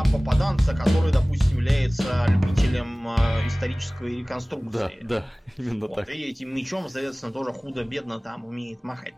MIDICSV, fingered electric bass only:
0, 0, Header, 1, 2, 480
1, 0, Start_track
1, 0, Tempo, 551471
1, 271, Time_signature, 4, 2, 24, 8
1, 1720, Tempo, 597610
1, 7075, End_track
2, 0, Start_track
2, 0, Title_t, "Fingered electric bass"
2, 0, Program_c, 0, 33
2, 48, Note_on_c, 0, 38, 91
2, 234, Note_off_c, 0, 38, 0
2, 277, Note_on_c, 0, 37, 109
2, 466, Note_off_c, 0, 37, 0
2, 510, Note_on_c, 0, 39, 73
2, 702, Note_off_c, 0, 39, 0
2, 744, Note_on_c, 0, 40, 82
2, 940, Note_off_c, 0, 40, 0
2, 989, Note_on_c, 0, 30, 80
2, 1185, Note_off_c, 0, 30, 0
2, 1230, Note_on_c, 0, 30, 82
2, 1430, Note_off_c, 0, 30, 0
2, 1475, Note_on_c, 0, 34, 78
2, 1678, Note_off_c, 0, 34, 0
2, 1840, Note_on_c, 0, 30, 84
2, 1935, Note_off_c, 0, 30, 0
2, 1960, Note_on_c, 0, 42, 91
2, 2154, Note_off_c, 0, 42, 0
2, 2200, Note_on_c, 0, 30, 82
2, 2331, Note_off_c, 0, 30, 0
2, 2685, Note_on_c, 0, 30, 86
2, 6111, Note_off_c, 0, 30, 0
2, 7075, End_track
0, 0, End_of_file